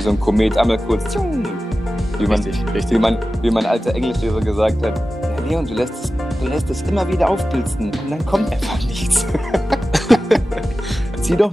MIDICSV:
0, 0, Header, 1, 5, 480
1, 0, Start_track
1, 0, Tempo, 540541
1, 84, Time_signature, 4, 2, 24, 8
1, 10129, End_track
2, 0, Start_track
2, 0, Title_t, "Synth stab"
2, 0, Program_c, 0, 62
2, 453, Note_on_c, 0, 69, 78
2, 455, Note_on_c, 0, 70, 75
2, 458, Note_on_c, 0, 77, 83
2, 776, Note_off_c, 0, 69, 0
2, 778, Note_off_c, 0, 70, 0
2, 779, Note_off_c, 0, 77, 0
2, 800, Note_on_c, 0, 69, 83
2, 804, Note_on_c, 0, 70, 74
2, 806, Note_on_c, 0, 77, 88
2, 1025, Note_off_c, 0, 69, 0
2, 1027, Note_off_c, 0, 70, 0
2, 1028, Note_off_c, 0, 77, 0
2, 1651, Note_on_c, 0, 69, 80
2, 1654, Note_on_c, 0, 70, 77
2, 1656, Note_on_c, 0, 77, 88
2, 1762, Note_off_c, 0, 69, 0
2, 1764, Note_off_c, 0, 70, 0
2, 1765, Note_off_c, 0, 77, 0
2, 2373, Note_on_c, 0, 69, 80
2, 2376, Note_on_c, 0, 70, 72
2, 2379, Note_on_c, 0, 77, 83
2, 2697, Note_off_c, 0, 69, 0
2, 2698, Note_off_c, 0, 70, 0
2, 2699, Note_off_c, 0, 77, 0
2, 2721, Note_on_c, 0, 69, 84
2, 2723, Note_on_c, 0, 70, 74
2, 2727, Note_on_c, 0, 77, 93
2, 2945, Note_off_c, 0, 69, 0
2, 2946, Note_off_c, 0, 70, 0
2, 2948, Note_off_c, 0, 77, 0
2, 3573, Note_on_c, 0, 69, 82
2, 3575, Note_on_c, 0, 70, 77
2, 3578, Note_on_c, 0, 77, 90
2, 3683, Note_off_c, 0, 69, 0
2, 3684, Note_off_c, 0, 70, 0
2, 3686, Note_off_c, 0, 77, 0
2, 4294, Note_on_c, 0, 72, 76
2, 4297, Note_on_c, 0, 74, 70
2, 4300, Note_on_c, 0, 77, 87
2, 4617, Note_off_c, 0, 72, 0
2, 4619, Note_off_c, 0, 74, 0
2, 4620, Note_off_c, 0, 77, 0
2, 4642, Note_on_c, 0, 72, 83
2, 4645, Note_on_c, 0, 74, 76
2, 4647, Note_on_c, 0, 77, 91
2, 4866, Note_off_c, 0, 72, 0
2, 4867, Note_off_c, 0, 74, 0
2, 4868, Note_off_c, 0, 77, 0
2, 5494, Note_on_c, 0, 72, 83
2, 5498, Note_on_c, 0, 74, 80
2, 5500, Note_on_c, 0, 77, 91
2, 5604, Note_off_c, 0, 72, 0
2, 5606, Note_off_c, 0, 74, 0
2, 5607, Note_off_c, 0, 77, 0
2, 6214, Note_on_c, 0, 72, 77
2, 6216, Note_on_c, 0, 74, 70
2, 6219, Note_on_c, 0, 77, 84
2, 6537, Note_off_c, 0, 72, 0
2, 6538, Note_off_c, 0, 74, 0
2, 6540, Note_off_c, 0, 77, 0
2, 6562, Note_on_c, 0, 72, 81
2, 6565, Note_on_c, 0, 74, 75
2, 6567, Note_on_c, 0, 77, 94
2, 6786, Note_off_c, 0, 72, 0
2, 6787, Note_off_c, 0, 74, 0
2, 6788, Note_off_c, 0, 77, 0
2, 7413, Note_on_c, 0, 72, 84
2, 7416, Note_on_c, 0, 74, 78
2, 7419, Note_on_c, 0, 77, 92
2, 7523, Note_off_c, 0, 72, 0
2, 7525, Note_off_c, 0, 74, 0
2, 7526, Note_off_c, 0, 77, 0
2, 8134, Note_on_c, 0, 69, 82
2, 8136, Note_on_c, 0, 70, 71
2, 8139, Note_on_c, 0, 77, 86
2, 8457, Note_off_c, 0, 69, 0
2, 8458, Note_off_c, 0, 70, 0
2, 8460, Note_off_c, 0, 77, 0
2, 8482, Note_on_c, 0, 69, 85
2, 8485, Note_on_c, 0, 70, 75
2, 8487, Note_on_c, 0, 77, 95
2, 8706, Note_off_c, 0, 69, 0
2, 8707, Note_off_c, 0, 70, 0
2, 8708, Note_off_c, 0, 77, 0
2, 9334, Note_on_c, 0, 69, 83
2, 9337, Note_on_c, 0, 70, 73
2, 9339, Note_on_c, 0, 77, 93
2, 9444, Note_off_c, 0, 69, 0
2, 9445, Note_off_c, 0, 70, 0
2, 9446, Note_off_c, 0, 77, 0
2, 10052, Note_on_c, 0, 69, 79
2, 10056, Note_on_c, 0, 70, 73
2, 10058, Note_on_c, 0, 77, 87
2, 10129, Note_off_c, 0, 69, 0
2, 10129, Note_off_c, 0, 70, 0
2, 10129, Note_off_c, 0, 77, 0
2, 10129, End_track
3, 0, Start_track
3, 0, Title_t, "Analog synth pad"
3, 0, Program_c, 1, 89
3, 0, Note_on_c, 1, 53, 86
3, 0, Note_on_c, 1, 58, 77
3, 0, Note_on_c, 1, 67, 89
3, 3888, Note_off_c, 1, 58, 0
3, 3888, Note_off_c, 1, 67, 0
3, 3889, Note_off_c, 1, 53, 0
3, 3925, Note_on_c, 1, 60, 78
3, 3925, Note_on_c, 1, 65, 88
3, 3926, Note_on_c, 1, 50, 81
3, 7489, Note_off_c, 1, 50, 0
3, 7489, Note_off_c, 1, 60, 0
3, 7489, Note_off_c, 1, 65, 0
3, 7525, Note_on_c, 1, 53, 86
3, 7526, Note_on_c, 1, 58, 74
3, 7526, Note_on_c, 1, 67, 88
3, 10129, Note_off_c, 1, 53, 0
3, 10129, Note_off_c, 1, 58, 0
3, 10129, Note_off_c, 1, 67, 0
3, 10129, End_track
4, 0, Start_track
4, 0, Title_t, "Log drum bass"
4, 0, Program_c, 2, 39
4, 83, Note_on_c, 2, 31, 113
4, 297, Note_off_c, 2, 31, 0
4, 322, Note_on_c, 2, 31, 100
4, 750, Note_off_c, 2, 31, 0
4, 802, Note_on_c, 2, 31, 107
4, 1230, Note_off_c, 2, 31, 0
4, 1524, Note_on_c, 2, 29, 102
4, 1738, Note_off_c, 2, 29, 0
4, 1765, Note_on_c, 2, 29, 94
4, 1978, Note_off_c, 2, 29, 0
4, 2005, Note_on_c, 2, 31, 112
4, 2218, Note_off_c, 2, 31, 0
4, 2245, Note_on_c, 2, 31, 100
4, 2672, Note_off_c, 2, 31, 0
4, 2726, Note_on_c, 2, 31, 105
4, 3152, Note_off_c, 2, 31, 0
4, 3685, Note_on_c, 2, 29, 98
4, 3898, Note_off_c, 2, 29, 0
4, 3923, Note_on_c, 2, 38, 121
4, 4137, Note_off_c, 2, 38, 0
4, 4163, Note_on_c, 2, 38, 114
4, 4591, Note_off_c, 2, 38, 0
4, 4644, Note_on_c, 2, 38, 104
4, 5072, Note_off_c, 2, 38, 0
4, 5365, Note_on_c, 2, 36, 99
4, 5578, Note_off_c, 2, 36, 0
4, 5605, Note_on_c, 2, 36, 104
4, 5818, Note_off_c, 2, 36, 0
4, 5843, Note_on_c, 2, 38, 116
4, 6057, Note_off_c, 2, 38, 0
4, 6083, Note_on_c, 2, 38, 109
4, 6511, Note_off_c, 2, 38, 0
4, 6564, Note_on_c, 2, 38, 104
4, 6992, Note_off_c, 2, 38, 0
4, 7523, Note_on_c, 2, 31, 109
4, 7737, Note_off_c, 2, 31, 0
4, 7762, Note_on_c, 2, 31, 108
4, 7977, Note_off_c, 2, 31, 0
4, 8006, Note_on_c, 2, 31, 102
4, 8433, Note_off_c, 2, 31, 0
4, 8487, Note_on_c, 2, 31, 104
4, 8913, Note_off_c, 2, 31, 0
4, 9205, Note_on_c, 2, 29, 97
4, 9418, Note_off_c, 2, 29, 0
4, 9445, Note_on_c, 2, 29, 98
4, 9658, Note_off_c, 2, 29, 0
4, 9684, Note_on_c, 2, 31, 112
4, 9898, Note_off_c, 2, 31, 0
4, 9923, Note_on_c, 2, 31, 101
4, 10129, Note_off_c, 2, 31, 0
4, 10129, End_track
5, 0, Start_track
5, 0, Title_t, "Drums"
5, 84, Note_on_c, 9, 36, 119
5, 85, Note_on_c, 9, 82, 85
5, 172, Note_off_c, 9, 36, 0
5, 174, Note_off_c, 9, 82, 0
5, 214, Note_on_c, 9, 82, 54
5, 303, Note_off_c, 9, 82, 0
5, 324, Note_on_c, 9, 82, 92
5, 412, Note_off_c, 9, 82, 0
5, 454, Note_on_c, 9, 37, 95
5, 455, Note_on_c, 9, 82, 59
5, 543, Note_off_c, 9, 37, 0
5, 544, Note_off_c, 9, 82, 0
5, 564, Note_on_c, 9, 82, 86
5, 565, Note_on_c, 9, 36, 107
5, 652, Note_off_c, 9, 82, 0
5, 654, Note_off_c, 9, 36, 0
5, 695, Note_on_c, 9, 82, 56
5, 784, Note_off_c, 9, 82, 0
5, 805, Note_on_c, 9, 82, 100
5, 894, Note_off_c, 9, 82, 0
5, 937, Note_on_c, 9, 82, 55
5, 938, Note_on_c, 9, 37, 96
5, 1026, Note_off_c, 9, 82, 0
5, 1027, Note_off_c, 9, 37, 0
5, 1044, Note_on_c, 9, 36, 125
5, 1048, Note_on_c, 9, 82, 85
5, 1133, Note_off_c, 9, 36, 0
5, 1137, Note_off_c, 9, 82, 0
5, 1176, Note_on_c, 9, 82, 55
5, 1265, Note_off_c, 9, 82, 0
5, 1285, Note_on_c, 9, 37, 89
5, 1287, Note_on_c, 9, 82, 99
5, 1374, Note_off_c, 9, 37, 0
5, 1375, Note_off_c, 9, 82, 0
5, 1415, Note_on_c, 9, 82, 56
5, 1504, Note_off_c, 9, 82, 0
5, 1524, Note_on_c, 9, 36, 99
5, 1527, Note_on_c, 9, 82, 71
5, 1613, Note_off_c, 9, 36, 0
5, 1615, Note_off_c, 9, 82, 0
5, 1655, Note_on_c, 9, 82, 58
5, 1743, Note_off_c, 9, 82, 0
5, 1762, Note_on_c, 9, 46, 65
5, 1762, Note_on_c, 9, 82, 77
5, 1765, Note_on_c, 9, 36, 99
5, 1851, Note_off_c, 9, 46, 0
5, 1851, Note_off_c, 9, 82, 0
5, 1854, Note_off_c, 9, 36, 0
5, 1896, Note_on_c, 9, 82, 55
5, 1900, Note_on_c, 9, 37, 89
5, 1985, Note_off_c, 9, 82, 0
5, 1989, Note_off_c, 9, 37, 0
5, 2004, Note_on_c, 9, 36, 124
5, 2004, Note_on_c, 9, 82, 87
5, 2092, Note_off_c, 9, 82, 0
5, 2093, Note_off_c, 9, 36, 0
5, 2135, Note_on_c, 9, 82, 54
5, 2224, Note_off_c, 9, 82, 0
5, 2243, Note_on_c, 9, 82, 96
5, 2332, Note_off_c, 9, 82, 0
5, 2374, Note_on_c, 9, 37, 97
5, 2375, Note_on_c, 9, 82, 59
5, 2463, Note_off_c, 9, 37, 0
5, 2464, Note_off_c, 9, 82, 0
5, 2483, Note_on_c, 9, 82, 87
5, 2486, Note_on_c, 9, 36, 108
5, 2571, Note_off_c, 9, 82, 0
5, 2574, Note_off_c, 9, 36, 0
5, 2617, Note_on_c, 9, 82, 57
5, 2618, Note_on_c, 9, 37, 94
5, 2705, Note_off_c, 9, 82, 0
5, 2707, Note_off_c, 9, 37, 0
5, 2726, Note_on_c, 9, 82, 101
5, 2815, Note_off_c, 9, 82, 0
5, 2856, Note_on_c, 9, 82, 54
5, 2857, Note_on_c, 9, 37, 94
5, 2945, Note_off_c, 9, 82, 0
5, 2946, Note_off_c, 9, 37, 0
5, 2964, Note_on_c, 9, 36, 119
5, 2968, Note_on_c, 9, 82, 90
5, 3053, Note_off_c, 9, 36, 0
5, 3057, Note_off_c, 9, 82, 0
5, 3096, Note_on_c, 9, 82, 54
5, 3185, Note_off_c, 9, 82, 0
5, 3204, Note_on_c, 9, 38, 64
5, 3205, Note_on_c, 9, 82, 98
5, 3293, Note_off_c, 9, 38, 0
5, 3294, Note_off_c, 9, 82, 0
5, 3334, Note_on_c, 9, 82, 56
5, 3423, Note_off_c, 9, 82, 0
5, 3444, Note_on_c, 9, 36, 105
5, 3444, Note_on_c, 9, 48, 62
5, 3447, Note_on_c, 9, 82, 72
5, 3533, Note_off_c, 9, 36, 0
5, 3533, Note_off_c, 9, 48, 0
5, 3535, Note_off_c, 9, 82, 0
5, 3574, Note_on_c, 9, 82, 59
5, 3662, Note_off_c, 9, 82, 0
5, 3680, Note_on_c, 9, 46, 63
5, 3680, Note_on_c, 9, 82, 76
5, 3683, Note_on_c, 9, 45, 105
5, 3769, Note_off_c, 9, 46, 0
5, 3769, Note_off_c, 9, 82, 0
5, 3772, Note_off_c, 9, 45, 0
5, 3813, Note_on_c, 9, 82, 54
5, 3815, Note_on_c, 9, 43, 100
5, 3902, Note_off_c, 9, 82, 0
5, 3903, Note_off_c, 9, 43, 0
5, 3922, Note_on_c, 9, 82, 81
5, 3924, Note_on_c, 9, 36, 115
5, 3924, Note_on_c, 9, 64, 66
5, 4011, Note_off_c, 9, 82, 0
5, 4012, Note_off_c, 9, 36, 0
5, 4013, Note_off_c, 9, 64, 0
5, 4052, Note_on_c, 9, 82, 56
5, 4141, Note_off_c, 9, 82, 0
5, 4162, Note_on_c, 9, 82, 97
5, 4163, Note_on_c, 9, 61, 56
5, 4250, Note_off_c, 9, 82, 0
5, 4252, Note_off_c, 9, 61, 0
5, 4293, Note_on_c, 9, 37, 98
5, 4294, Note_on_c, 9, 82, 59
5, 4382, Note_off_c, 9, 37, 0
5, 4383, Note_off_c, 9, 82, 0
5, 4403, Note_on_c, 9, 82, 84
5, 4405, Note_on_c, 9, 36, 109
5, 4405, Note_on_c, 9, 60, 82
5, 4492, Note_off_c, 9, 82, 0
5, 4494, Note_off_c, 9, 36, 0
5, 4494, Note_off_c, 9, 60, 0
5, 4534, Note_on_c, 9, 82, 55
5, 4623, Note_off_c, 9, 82, 0
5, 4643, Note_on_c, 9, 60, 58
5, 4644, Note_on_c, 9, 82, 99
5, 4732, Note_off_c, 9, 60, 0
5, 4733, Note_off_c, 9, 82, 0
5, 4775, Note_on_c, 9, 82, 55
5, 4776, Note_on_c, 9, 37, 98
5, 4777, Note_on_c, 9, 61, 87
5, 4864, Note_off_c, 9, 82, 0
5, 4865, Note_off_c, 9, 37, 0
5, 4866, Note_off_c, 9, 61, 0
5, 4882, Note_on_c, 9, 64, 73
5, 4884, Note_on_c, 9, 36, 125
5, 4888, Note_on_c, 9, 82, 87
5, 4971, Note_off_c, 9, 64, 0
5, 4973, Note_off_c, 9, 36, 0
5, 4977, Note_off_c, 9, 82, 0
5, 5017, Note_on_c, 9, 82, 58
5, 5105, Note_off_c, 9, 82, 0
5, 5125, Note_on_c, 9, 37, 91
5, 5126, Note_on_c, 9, 82, 100
5, 5129, Note_on_c, 9, 61, 73
5, 5129, Note_on_c, 9, 64, 76
5, 5213, Note_off_c, 9, 37, 0
5, 5215, Note_off_c, 9, 82, 0
5, 5218, Note_off_c, 9, 61, 0
5, 5218, Note_off_c, 9, 64, 0
5, 5254, Note_on_c, 9, 82, 56
5, 5343, Note_off_c, 9, 82, 0
5, 5365, Note_on_c, 9, 36, 100
5, 5365, Note_on_c, 9, 60, 77
5, 5367, Note_on_c, 9, 82, 71
5, 5454, Note_off_c, 9, 36, 0
5, 5454, Note_off_c, 9, 60, 0
5, 5456, Note_off_c, 9, 82, 0
5, 5495, Note_on_c, 9, 82, 56
5, 5584, Note_off_c, 9, 82, 0
5, 5601, Note_on_c, 9, 46, 66
5, 5601, Note_on_c, 9, 82, 77
5, 5605, Note_on_c, 9, 36, 101
5, 5690, Note_off_c, 9, 46, 0
5, 5690, Note_off_c, 9, 82, 0
5, 5694, Note_off_c, 9, 36, 0
5, 5735, Note_on_c, 9, 82, 56
5, 5739, Note_on_c, 9, 37, 88
5, 5824, Note_off_c, 9, 82, 0
5, 5828, Note_off_c, 9, 37, 0
5, 5844, Note_on_c, 9, 36, 121
5, 5844, Note_on_c, 9, 64, 69
5, 5844, Note_on_c, 9, 82, 81
5, 5932, Note_off_c, 9, 82, 0
5, 5933, Note_off_c, 9, 36, 0
5, 5933, Note_off_c, 9, 64, 0
5, 5974, Note_on_c, 9, 82, 52
5, 6063, Note_off_c, 9, 82, 0
5, 6083, Note_on_c, 9, 61, 57
5, 6083, Note_on_c, 9, 82, 92
5, 6171, Note_off_c, 9, 61, 0
5, 6172, Note_off_c, 9, 82, 0
5, 6215, Note_on_c, 9, 82, 59
5, 6303, Note_off_c, 9, 82, 0
5, 6324, Note_on_c, 9, 82, 87
5, 6325, Note_on_c, 9, 36, 110
5, 6325, Note_on_c, 9, 60, 82
5, 6412, Note_off_c, 9, 82, 0
5, 6414, Note_off_c, 9, 36, 0
5, 6414, Note_off_c, 9, 60, 0
5, 6454, Note_on_c, 9, 82, 54
5, 6456, Note_on_c, 9, 37, 94
5, 6543, Note_off_c, 9, 82, 0
5, 6544, Note_off_c, 9, 37, 0
5, 6563, Note_on_c, 9, 60, 60
5, 6564, Note_on_c, 9, 82, 99
5, 6652, Note_off_c, 9, 60, 0
5, 6653, Note_off_c, 9, 82, 0
5, 6694, Note_on_c, 9, 82, 52
5, 6696, Note_on_c, 9, 37, 94
5, 6699, Note_on_c, 9, 61, 86
5, 6783, Note_off_c, 9, 82, 0
5, 6784, Note_off_c, 9, 37, 0
5, 6788, Note_off_c, 9, 61, 0
5, 6801, Note_on_c, 9, 64, 72
5, 6803, Note_on_c, 9, 36, 125
5, 6805, Note_on_c, 9, 82, 87
5, 6890, Note_off_c, 9, 64, 0
5, 6892, Note_off_c, 9, 36, 0
5, 6894, Note_off_c, 9, 82, 0
5, 6935, Note_on_c, 9, 82, 56
5, 7023, Note_off_c, 9, 82, 0
5, 7044, Note_on_c, 9, 38, 66
5, 7045, Note_on_c, 9, 82, 96
5, 7048, Note_on_c, 9, 61, 79
5, 7048, Note_on_c, 9, 64, 74
5, 7132, Note_off_c, 9, 38, 0
5, 7133, Note_off_c, 9, 82, 0
5, 7137, Note_off_c, 9, 61, 0
5, 7137, Note_off_c, 9, 64, 0
5, 7174, Note_on_c, 9, 82, 56
5, 7263, Note_off_c, 9, 82, 0
5, 7283, Note_on_c, 9, 60, 76
5, 7284, Note_on_c, 9, 36, 100
5, 7284, Note_on_c, 9, 82, 72
5, 7371, Note_off_c, 9, 60, 0
5, 7372, Note_off_c, 9, 36, 0
5, 7373, Note_off_c, 9, 82, 0
5, 7412, Note_on_c, 9, 82, 55
5, 7417, Note_on_c, 9, 38, 62
5, 7501, Note_off_c, 9, 82, 0
5, 7505, Note_off_c, 9, 38, 0
5, 7519, Note_on_c, 9, 46, 65
5, 7519, Note_on_c, 9, 82, 80
5, 7524, Note_on_c, 9, 36, 100
5, 7608, Note_off_c, 9, 46, 0
5, 7608, Note_off_c, 9, 82, 0
5, 7613, Note_off_c, 9, 36, 0
5, 7653, Note_on_c, 9, 82, 56
5, 7657, Note_on_c, 9, 38, 63
5, 7741, Note_off_c, 9, 82, 0
5, 7746, Note_off_c, 9, 38, 0
5, 7762, Note_on_c, 9, 82, 80
5, 7763, Note_on_c, 9, 36, 115
5, 7765, Note_on_c, 9, 64, 66
5, 7851, Note_off_c, 9, 82, 0
5, 7852, Note_off_c, 9, 36, 0
5, 7854, Note_off_c, 9, 64, 0
5, 7893, Note_on_c, 9, 82, 53
5, 7982, Note_off_c, 9, 82, 0
5, 8002, Note_on_c, 9, 82, 94
5, 8004, Note_on_c, 9, 61, 57
5, 8091, Note_off_c, 9, 82, 0
5, 8093, Note_off_c, 9, 61, 0
5, 8132, Note_on_c, 9, 37, 95
5, 8133, Note_on_c, 9, 82, 58
5, 8221, Note_off_c, 9, 37, 0
5, 8222, Note_off_c, 9, 82, 0
5, 8242, Note_on_c, 9, 82, 86
5, 8245, Note_on_c, 9, 36, 106
5, 8247, Note_on_c, 9, 60, 81
5, 8331, Note_off_c, 9, 82, 0
5, 8334, Note_off_c, 9, 36, 0
5, 8336, Note_off_c, 9, 60, 0
5, 8373, Note_on_c, 9, 82, 57
5, 8462, Note_off_c, 9, 82, 0
5, 8483, Note_on_c, 9, 82, 100
5, 8484, Note_on_c, 9, 60, 58
5, 8572, Note_off_c, 9, 82, 0
5, 8573, Note_off_c, 9, 60, 0
5, 8614, Note_on_c, 9, 82, 53
5, 8616, Note_on_c, 9, 37, 93
5, 8617, Note_on_c, 9, 61, 86
5, 8703, Note_off_c, 9, 82, 0
5, 8704, Note_off_c, 9, 37, 0
5, 8706, Note_off_c, 9, 61, 0
5, 8720, Note_on_c, 9, 64, 73
5, 8724, Note_on_c, 9, 36, 120
5, 8727, Note_on_c, 9, 82, 90
5, 8809, Note_off_c, 9, 64, 0
5, 8812, Note_off_c, 9, 36, 0
5, 8816, Note_off_c, 9, 82, 0
5, 8855, Note_on_c, 9, 82, 56
5, 8944, Note_off_c, 9, 82, 0
5, 8963, Note_on_c, 9, 37, 89
5, 8964, Note_on_c, 9, 82, 97
5, 8967, Note_on_c, 9, 61, 76
5, 8967, Note_on_c, 9, 64, 77
5, 9052, Note_off_c, 9, 37, 0
5, 9053, Note_off_c, 9, 82, 0
5, 9056, Note_off_c, 9, 61, 0
5, 9056, Note_off_c, 9, 64, 0
5, 9094, Note_on_c, 9, 82, 55
5, 9182, Note_off_c, 9, 82, 0
5, 9201, Note_on_c, 9, 60, 80
5, 9204, Note_on_c, 9, 36, 101
5, 9206, Note_on_c, 9, 82, 73
5, 9290, Note_off_c, 9, 60, 0
5, 9293, Note_off_c, 9, 36, 0
5, 9294, Note_off_c, 9, 82, 0
5, 9333, Note_on_c, 9, 82, 59
5, 9422, Note_off_c, 9, 82, 0
5, 9441, Note_on_c, 9, 46, 66
5, 9441, Note_on_c, 9, 82, 84
5, 9444, Note_on_c, 9, 36, 97
5, 9530, Note_off_c, 9, 46, 0
5, 9530, Note_off_c, 9, 82, 0
5, 9533, Note_off_c, 9, 36, 0
5, 9575, Note_on_c, 9, 82, 58
5, 9580, Note_on_c, 9, 37, 93
5, 9664, Note_off_c, 9, 82, 0
5, 9668, Note_off_c, 9, 37, 0
5, 9682, Note_on_c, 9, 64, 64
5, 9684, Note_on_c, 9, 36, 113
5, 9684, Note_on_c, 9, 82, 78
5, 9771, Note_off_c, 9, 64, 0
5, 9773, Note_off_c, 9, 36, 0
5, 9773, Note_off_c, 9, 82, 0
5, 9813, Note_on_c, 9, 82, 53
5, 9902, Note_off_c, 9, 82, 0
5, 9921, Note_on_c, 9, 82, 99
5, 9923, Note_on_c, 9, 61, 54
5, 10010, Note_off_c, 9, 82, 0
5, 10011, Note_off_c, 9, 61, 0
5, 10052, Note_on_c, 9, 37, 96
5, 10053, Note_on_c, 9, 82, 57
5, 10129, Note_off_c, 9, 37, 0
5, 10129, Note_off_c, 9, 82, 0
5, 10129, End_track
0, 0, End_of_file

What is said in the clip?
so ein Komet, einmal kurz. tschung. Wie man, Richtig, richtig. Wie man, wie mein alter Englischlehrer gesagt hat, ja Leon, du lässt es, du lässt es immer wieder aufblitzen und dann kommt einfach nichts. Zieh doch